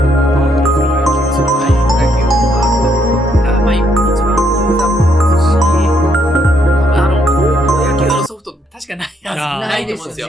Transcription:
0.00 1.46 C#2 medium
0.00 1.67 C#3 medium
0.00 0.20 C#3 medium
0.00 3.31 G#3 medium
0.00 1.66 C#4 medium
0.00 0.20 C#4 medium
0.00 0.20 D#4 medium
0.00 1.67 F4 medium
0.00 0.20 F4 medium
0.00 1.66 G#4 medium
0.00 1.66 C5 medium
0.00 1.67 C5 medium
0.00 1.66 D#5 medium
0.00 1.66 F5 medium
0.04 0.21 C5 medium
0.34 0.44 C#3 medium
0.34 0.44 C#4 medium
0.34 0.44 D#4 medium
0.34 0.45 F4 medium
0.34 0.45 C5 medium
0.65 1.05 D#6 medium
0.76 1.04 C#3 medium
0.76 1.04 C#4 medium
0.76 1.04 D#4 medium
0.76 1.05 F4 medium
0.76 1.05 C5 medium
1.05 1.35 C#3 medium
1.05 1.36 C#4 medium
1.05 1.36 D#4 medium
1.05 1.36 F4 medium
1.05 1.36 C5 medium
1.05 1.19 C6 medium
1.38 1.54 C#3 medium
1.38 1.54 C#4 medium
1.38 1.55 D#4 medium
1.38 1.55 F4 medium
1.38 1.55 C5 medium
1.48 1.61 C6 medium
1.68 3.32 A#1 medium
1.68 1.85 A#2 medium
1.68 1.85 A#3 medium
1.68 3.33 A#3 medium
1.68 3.32 A#3 medium
1.68 1.86 C#4 medium
1.68 3.33 C#4 medium
1.68 3.32 G#4 medium
1.68 1.86 G#4 medium
1.68 3.32 C5 medium
1.68 1.86 C5 medium
1.68 3.32 C#5 medium
1.68 3.32 A#5 medium
1.89 2.02 A#5 medium
2.00 2.10 A#2 medium
2.00 2.10 A#3 medium
2.00 2.10 C#4 medium
2.00 2.10 G#4 medium
2.00 2.11 C5 medium
2.30 2.60 G#5 medium
2.41 2.69 A#2 medium
2.41 2.70 A#3 medium
2.41 2.70 C#4 medium
2.41 2.70 G#4 medium
2.41 2.70 C5 medium
2.63 2.69 A#5 medium
2.72 2.80 A#5 medium
2.82 2.92 A#2 loud
2.82 2.92 A#3 medium
2.82 2.93 C#4 medium
2.82 2.93 G#4 medium
2.82 2.93 C5 loud
3.12 3.24 A#2 medium
3.12 3.24 A#3 medium
3.12 3.25 C#4 medium
3.12 3.25 G#4 medium
3.12 3.25 C5 medium
3.33 4.98 G#1 medium
3.33 3.50 G#3 medium
3.33 4.97 G#3 medium
3.33 4.98 G#3 medium
3.33 4.98 C4 medium
3.33 3.51 D#4 medium
3.33 3.51 F4 medium
3.33 4.97 F4 medium
3.33 4.98 F4 medium
3.33 4.97 A#4 medium
3.33 3.51 A#4 medium
3.33 4.97 C5 medium
3.33 3.51 C5 medium
3.33 4.97 G#5 medium
3.65 3.75 G#3 medium
3.65 3.75 D#4 medium
3.65 3.75 F4 medium
3.65 3.76 A#4 medium
3.65 3.76 C5 medium
3.96 4.36 D#6 medium
4.06 4.35 G#3 medium
4.06 4.35 D#4 medium
4.06 4.35 F4 medium
4.06 4.35 A#4 medium
4.06 4.36 C5 medium
4.36 4.66 G#3 medium
4.36 4.67 D#4 medium
4.36 4.67 F4 medium
4.36 4.67 A#4 medium
4.36 4.67 C5 medium
4.36 4.50 C6 medium
4.68 4.85 G#3 medium
4.68 4.85 D#4 medium
4.68 4.86 F4 medium
4.68 4.86 A#4 medium
4.68 4.86 C5 medium
4.79 4.92 C6 medium
4.98 6.43 D#2 medium
4.98 5.16 D#3 medium
4.98 6.43 D#3 medium
4.98 6.43 A#3 medium
4.98 6.43 C#4 medium
4.98 5.16 D#4 medium
4.98 6.42 D#4 medium
4.98 5.16 F4 medium
4.98 6.43 G#4 medium
4.98 5.17 G#4 medium
4.98 6.42 A#4 medium
4.98 6.42 C#5 medium
4.98 5.17 C#5 medium
4.98 6.42 F5 medium
4.98 6.42 G#5 medium
5.20 5.33 D#6 medium
5.30 5.40 D#3 medium
5.30 5.41 D#4 medium
5.30 5.41 F4 medium
5.30 5.41 G#4 medium
5.30 5.41 C#5 medium
5.62 5.74 C6 medium
5.72 6.00 D#3 medium
5.72 6.01 D#4 medium
5.72 6.01 F4 medium
5.72 6.01 G#4 medium
5.72 6.01 C#5 medium
6.02 6.32 D#3 medium
6.02 6.32 D#4 medium
6.02 6.32 F4 medium
6.02 6.33 G#4 medium
6.02 6.33 C#5 medium
6.14 6.26 F6 medium
6.34 6.51 C#3 medium
6.34 6.51 C#4 medium
6.34 6.51 D#4 medium
6.34 6.51 F4 medium
6.34 6.52 C5 loud
6.34 6.41 F6 medium
6.44 8.08 C#2 medium
6.44 8.26 C#3 medium
6.44 8.26 G#3 medium
6.44 8.26 C#4 medium
6.44 8.26 F4 medium
6.44 8.26 G#4 medium
6.44 8.26 C5 medium
6.44 8.26 D#5 medium
6.44 8.26 F5 medium
6.44 6.52 F6 medium
6.64 6.82 C#3 medium
6.64 6.82 C#4 medium
6.64 6.82 D#4 medium
6.64 6.82 F4 medium
6.64 6.83 C5 medium
6.96 7.06 C#3 medium
6.96 7.06 C#4 medium
6.96 7.06 D#4 medium
6.96 7.07 F4 medium
6.96 7.07 C5 medium
7.27 7.67 D#6 medium
7.37 7.66 C#3 medium
7.37 7.66 C#4 medium
7.37 7.66 D#4 medium
7.37 7.67 F4 medium
7.37 7.67 C5 medium
7.67 7.97 C#3 medium
7.67 7.98 C#4 medium
7.67 7.98 D#4 medium
7.67 7.98 F4 medium
7.67 7.98 C5 medium
7.67 7.81 C6 medium
7.99 8.16 C#3 medium
7.99 8.16 C#4 medium
7.99 8.17 D#4 medium
7.99 8.17 F4 medium
7.99 8.17 C5 loud
8.10 8.23 C6 medium

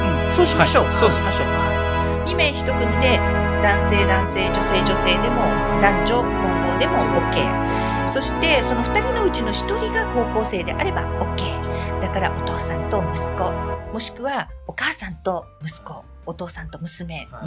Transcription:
0.00 2.45 E1 soft
0.00 2.46 E2 soft
0.00 2.45 G#3 soft
0.00 2.45 B3 soft
0.00 2.01 E4 medium
0.00 2.01 B4 medium
0.00 2.01 E5 medium
2.49 4.23 E1 medium
2.49 4.23 E2 medium
2.49 4.23 G#3 soft
2.49 4.23 B3 soft
2.49 4.23 E4 soft
2.49 3.78 G#4 medium
3.82 4.20 B4 loud
4.27 6.07 C#1 medium
4.27 6.07 C#2 medium
4.27 6.07 G#3 soft
4.27 6.07 C#4 soft
4.27 6.08 E4 soft
4.27 5.60 A4 medium
5.64 6.04 G#4 loud
6.11 8.08 A1 medium
6.11 8.09 A2 medium
6.11 8.08 F#3 medium
6.11 8.08 C#4 medium
6.11 8.08 E4 soft
6.11 7.56 F#4 loud
7.60 8.04 A4 loud
8.12 10.47 B1 medium
8.12 10.47 B2 medium
8.12 10.47 F#3 soft
8.12 10.47 B3 soft
8.12 10.47 D#4 medium
8.12 9.22 A4 medium
9.26 10.47 F#4 medium
10.50 13.73 E1 medium
10.50 13.73 E2 medium
10.50 13.73 B2 soft
10.50 13.73 G#3 soft
10.50 13.73 B3 soft
10.50 13.73 E4 medium

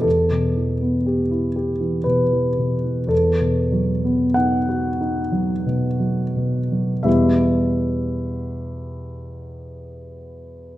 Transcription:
0.01 3.06 E2 soft
0.01 2.05 A4 medium
0.31 0.72 B2 soft
0.57 0.97 E3 soft
0.81 1.21 B3 soft
1.06 1.46 G4 soft
1.31 1.71 E4 soft
1.56 1.96 G4 soft
1.81 2.21 E3 soft
2.04 2.47 B2 soft
2.04 3.10 B4 medium
2.32 2.73 E3 soft
2.58 3.00 B2 soft
2.84 3.11 E3 soft
3.07 6.99 E2 soft
3.07 4.35 A4 medium
3.41 3.91 B2 soft
3.72 4.24 F#3 soft
4.05 4.56 B3 soft
4.34 4.88 D#4 soft
4.34 5.64 F#5 medium
4.69 5.19 F#4 soft
5.01 5.52 D#4 soft
5.32 5.86 F#3 soft
5.66 6.22 B2 soft
6.00 6.58 F#3 soft
6.36 6.92 B2 soft
6.72 7.05 F#3 soft
7.03 10.78 E2 soft
7.03 10.78 B2 soft
7.03 10.78 G3 soft
7.03 10.78 B3 soft
7.03 10.78 E4 soft
7.03 10.78 G4 soft
7.03 10.78 E5 soft

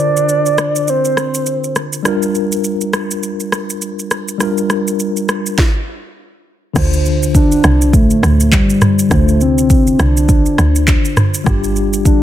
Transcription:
0.00 2.00 D3 medium
0.00 2.01 D4 medium
0.00 2.02 F4 medium
0.00 2.08 A#4 medium
0.00 2.06 C5 medium
0.00 0.91 D5 loud
0.17 shaker medium
0.29 shaker medium
0.46 shaker soft
0.58 cross-stick loud
0.58 shaker medium
0.76 shaker medium
0.88 1.77 C5 medium
0.88 shaker medium
1.05 shaker soft
1.17 cross-stick medium
1.17 shaker medium
1.34 shaker loud
1.46 shaker medium
1.64 shaker soft
1.76 cross-stick medium
1.76 shaker soft
1.93 shaker medium
2.03 4.35 G3 medium
2.03 4.36 D4 medium
2.03 4.37 F4 medium
2.03 cross-stick medium
2.03 shaker medium
2.08 4.38 A#4 medium
2.22 shaker medium
2.35 shaker soft
2.52 shaker medium
2.64 shaker medium
2.81 shaker soft
2.93 cross-stick loud
2.93 shaker soft
3.11 shaker medium
3.23 shaker medium
3.40 shaker soft
3.52 cross-stick loud
3.52 shaker medium
3.70 shaker loud
3.82 shaker medium
3.99 shaker soft
4.11 cross-stick medium
4.11 shaker medium
4.28 shaker medium
4.38 5.55 G3 medium
4.38 5.55 D4 medium
4.38 5.56 F4 medium
4.38 cross-stick medium
4.38 shaker medium
4.43 5.57 A#4 medium
4.58 shaker medium
4.70 cross-stick medium
4.70 shaker soft
4.87 shaker medium
5.00 shaker medium
5.16 shaker soft
5.29 cross-stick loud
5.29 shaker soft
5.46 shaker medium
5.58 kick loud
5.58 snare medium
6.74 7.60 D2 loud
6.74 9.06 D3 medium
6.74 9.07 D4 medium
6.74 9.08 F4 medium
6.74 kick loud
6.74 cross-stick loud
6.74 crash loud
6.74 shaker medium
6.78 9.09 C5 medium
6.93 shaker medium
7.05 shaker soft
7.23 shaker loud
7.35 7.96 D4 loud
7.35 kick loud
7.35 shaker medium
7.52 shaker medium
7.64 8.12 C2 loud
7.64 cross-stick loud
7.64 shaker medium
7.82 shaker medium
7.93 8.55 A3 loud
7.93 kick loud
7.93 shaker medium
8.11 shaker medium
8.23 8.61 D2 loud
8.23 cross-stick loud
8.23 shaker medium
8.40 shaker loud
8.52 9.14 G3 loud
8.52 kick medium
8.52 clap loud
8.52 shaker medium
8.70 shaker medium
8.81 cross-stick medium
8.81 mid tom loud
8.81 shaker medium
8.99 shaker loud
9.09 9.95 D2 loud
9.09 11.41 D3 medium
9.09 9.41 A3 loud
9.09 11.42 D4 medium
9.09 11.43 F4 medium
9.09 kick loud
9.09 cross-stick loud
9.09 shaker medium
9.14 11.44 C5 medium
9.28 shaker medium
9.41 10.02 C4 loud
9.41 shaker soft
9.58 shaker medium
9.70 kick loud
9.70 shaker medium
9.87 shaker medium
9.99 10.48 C2 medium
9.99 11.18 D4 loud
9.99 cross-stick loud
9.99 shaker medium
10.17 shaker medium
10.29 kick loud
10.29 shaker medium
10.46 shaker medium
10.58 10.96 D2 medium
10.58 cross-stick loud
10.58 shaker medium
10.76 shaker loud
10.87 kick medium
10.87 clap loud
10.87 shaker medium
11.05 shaker soft
11.17 cross-stick medium
11.17 mid tom loud
11.17 shaker medium
11.34 shaker loud
11.44 12.22 G1 loud
11.44 12.22 G3 medium
11.44 12.22 D4 medium
11.44 12.22 F4 medium
11.44 kick loud
11.44 cross-stick loud
11.44 shaker medium
11.49 12.22 G4 medium
11.64 shaker medium
11.76 shaker soft
11.93 shaker medium
12.05 12.22 D4 loud
12.05 kick medium
12.05 shaker medium

